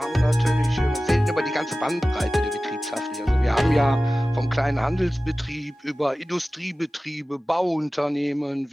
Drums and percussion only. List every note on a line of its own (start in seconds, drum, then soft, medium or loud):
0.02 shaker soft
0.15 kick medium
0.33 shaker medium
0.46 shaker soft
0.64 shaker soft
0.95 shaker medium
1.09 kick loud
1.09 shaker soft
1.26 shaker soft
1.72 shaker soft
1.89 shaker soft
2.03 kick medium
2.20 kick soft
2.20 shaker medium
2.34 kick loud
2.34 shaker soft
2.52 shaker soft
2.83 shaker medium
2.97 shaker soft
3.14 shaker soft
3.59 kick medium
3.59 clap medium
3.59 floor tom medium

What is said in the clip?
haben natürlich, äh, sehen immer die ganze Bandbreite der Betriebshaftpflicht. Also wir haben mhm. ja vom kleinen Handelsbetrieb über Industriebetriebe, Bauunternehmen,